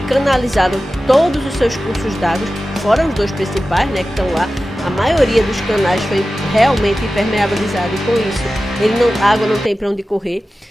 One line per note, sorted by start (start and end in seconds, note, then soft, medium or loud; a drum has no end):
0.00 0.31 G1 loud
0.00 0.33 G2 medium
0.00 0.33 D3 medium
0.00 0.34 G3 loud
0.00 0.92 G3 medium
0.00 0.92 D4 medium
0.00 0.92 G4 medium
0.13 ride medium
0.33 0.52 G1 medium
0.33 0.50 G2 medium
0.33 0.50 D3 medium
0.33 kick medium
0.33 ride loud
0.53 0.73 C#2 medium
0.53 0.74 C#3 medium
0.53 0.74 G#3 loud
0.53 0.74 C#4 loud
0.53 kick loud
0.53 ride medium
0.73 0.93 G1 medium
0.73 0.91 G2 medium
0.73 0.91 D3 medium
0.73 ride loud
0.94 1.32 C#2 loud
0.94 1.34 C#3 medium
0.94 1.35 G#3 medium
0.94 1.35 C#4 medium
0.94 1.35 G#4 medium
0.94 1.35 D#5 medium
0.94 kick loud
0.94 ride medium
1.13 snare loud
1.13 ride loud
1.33 1.53 G1 medium
1.33 1.55 G2 medium
1.33 1.55 D3 medium
1.33 4.15 G3 medium
1.33 1.55 G3 loud
1.33 4.15 D4 medium
1.33 4.15 G4 medium
1.33 kick loud
1.33 ride medium
1.54 1.74 F1 loud
1.54 1.75 F2 loud
1.54 1.75 C3 loud
1.54 1.75 F3 loud
1.54 kick loud
1.54 ride medium
1.75 1.94 G1 loud
1.75 1.94 G2 medium
1.75 1.94 D3 loud
1.75 1.95 G3 loud
1.75 ride medium
1.95 2.92 G1 medium
1.95 2.96 G2 medium
1.95 2.96 D3 loud
1.95 2.96 G3 loud
1.95 kick loud
1.95 ride medium
2.15 ride medium
2.35 ride medium
2.56 ride medium
2.76 snare loud
2.76 ride loud
2.96 3.15 F1 loud
2.96 3.16 F2 medium
2.96 3.16 C3 loud
2.96 3.17 F3 loud
2.96 kick loud
2.96 ride medium
3.16 3.54 G1 loud
3.16 3.56 G2 medium
3.16 3.57 D3 loud
3.16 3.57 G3 loud
3.16 kick loud
3.16 ride loud
3.37 ride medium
3.57 3.76 G1 medium
3.57 3.74 G2 medium
3.57 3.74 D3 medium
3.57 kick medium
3.57 ride loud
3.76 3.96 C#2 loud
3.76 3.97 C#3 loud
3.76 3.97 G#3 loud
3.76 3.98 C#4 loud
3.76 kick loud
3.76 ride medium
3.96 4.16 G1 medium
3.96 4.14 G2 medium
3.96 4.14 D3 medium
3.96 ride loud
4.16 4.55 C#2 loud
4.16 4.57 C#3 medium
4.16 4.57 G#3 loud
4.16 4.57 C#4 medium
4.16 4.58 C#4 loud
4.16 4.57 G#4 medium
4.16 4.57 D#5 medium
4.16 kick loud
4.16 ride medium
4.27 snare soft
4.37 snare loud
4.37 ride loud
4.56 4.76 G1 medium
4.56 4.77 G2 medium
4.56 4.78 D3 loud
4.56 5.17 G3 medium
4.56 4.78 G3 loud
4.56 5.17 D4 medium
4.56 5.16 G4 medium
4.56 kick loud
4.56 ride medium
4.77 4.96 F1 loud
4.77 4.98 F2 loud
4.77 4.98 C3 loud
4.77 4.98 F3 loud
4.77 snare medium
4.87 high tom medium
4.98 5.16 G1 loud
4.98 5.17 G2 medium
4.98 5.18 D3 loud
4.98 5.18 G3 loud
4.98 mid tom medium
5.08 floor tom medium
5.17 5.37 G1 medium
5.17 5.80 G2 medium
5.17 5.37 G2 medium
5.17 5.37 D3 loud
5.17 5.77 D3 medium
5.17 5.38 G3 loud
5.17 8.34 G3 medium
5.17 5.77 G3 loud
5.17 8.34 D4 medium
5.17 9.66 G4 medium
5.17 kick loud
5.17 crash loud
5.37 5.57 G1 medium
5.37 5.56 G2 medium
5.37 5.56 D3 medium
5.37 5.58 G3 loud
5.37 kick medium
5.37 ride medium
5.57 5.77 G1 loud
5.57 5.77 G2 loud
5.57 5.76 D3 loud
5.57 5.78 G3 loud
5.57 ride loud
5.77 5.97 G1 medium
5.77 5.96 G2 medium
5.77 6.76 G2 medium
5.77 5.97 D3 medium
5.77 6.77 D3 medium
5.77 6.79 G3 medium
5.77 5.99 G3 loud
5.77 ride medium
5.89 snare soft
5.97 6.16 G1 medium
5.97 6.17 G2 medium
5.97 6.18 D3 loud
5.97 6.19 G3 loud
5.97 snare loud
5.97 ride loud
6.17 6.36 G2 medium
6.17 6.37 G2 medium
6.17 6.38 D3 medium
6.17 6.39 G3 loud
6.17 ride medium
6.37 6.57 G1 medium
6.37 6.57 G2 loud
6.37 6.58 D3 loud
6.37 6.59 G3 loud
6.37 ride loud
6.57 6.76 G1 medium
6.57 6.77 G2 medium
6.57 6.77 D3 medium
6.57 6.78 G3 medium
6.57 ride medium
6.77 6.96 G1 loud
6.77 7.36 G2 medium
6.77 6.96 G2 loud
6.77 6.97 D3 loud
6.77 7.36 D3 loud
6.77 6.98 G3 loud
6.77 7.37 G3 loud
6.77 kick loud
6.77 ride loud
6.97 7.16 G1 medium
6.97 7.17 G2 medium
6.97 7.17 D3 medium
6.97 7.18 G3 medium
6.97 kick medium
6.97 ride medium
7.16 7.36 G1 loud
7.16 7.37 G2 loud
7.16 7.38 D3 loud
7.16 7.39 G3 loud
7.16 ride loud
7.37 7.56 G1 medium
7.37 7.56 G2 medium
7.37 8.36 G2 medium
7.37 8.36 D3 medium
7.37 7.57 D3 medium
7.37 8.37 G3 medium
7.37 7.58 G3 loud
7.37 ride medium
7.48 snare soft
7.56 7.76 G1 loud
7.56 7.76 G2 loud
7.56 7.77 D3 loud
7.56 7.78 G3 loud
7.56 snare loud
7.56 ride loud
7.77 7.96 G1 medium
7.77 7.96 G2 medium
7.77 7.97 D3 loud
7.77 7.99 G3 loud
7.77 ride medium
7.96 8.16 G1 medium
7.96 8.16 G2 loud
7.96 8.17 D3 loud
7.96 8.18 G3 loud
7.96 ride loud
8.16 8.35 G1 loud
8.16 8.35 G2 medium
8.16 8.36 D3 medium
8.16 8.37 G3 loud
8.16 ride medium
8.35 8.55 C2 loud
8.35 8.56 C3 loud
8.35 8.97 C3 medium
8.35 8.57 G3 loud
8.35 8.96 G3 loud
8.35 9.66 C4 medium
8.35 8.57 C4 loud
8.35 8.95 C4 loud
8.35 9.66 D5 medium
8.35 kick loud
8.35 crash loud
8.56 8.75 C2 loud
8.56 8.75 C3 medium
8.56 8.76 G3 medium
8.56 8.77 C4 medium
8.56 kick medium
8.56 ride medium
8.76 8.95 C2 loud
8.76 8.95 C3 loud
8.76 8.96 G3 loud
8.76 8.96 C4 loud
8.76 ride loud
8.95 9.15 C2 medium
8.95 9.15 C3 medium
8.95 9.66 C3 medium
8.95 9.16 G3 medium
8.95 9.66 G3 medium
8.95 9.66 C4 medium
8.95 9.16 C4 loud
8.95 ride medium
9.15 9.35 C2 medium
9.15 9.35 C3 loud
9.15 9.36 G3 medium
9.15 9.36 C4 loud
9.15 snare loud
9.15 ride loud
9.36 9.54 C3 medium
9.36 9.55 G3 loud
9.36 9.55 C4 loud
9.36 ride medium
9.55 9.66 C2 medium
9.55 9.66 C3 loud
9.55 9.66 G3 loud
9.55 9.66 C4 loud
9.55 ride loud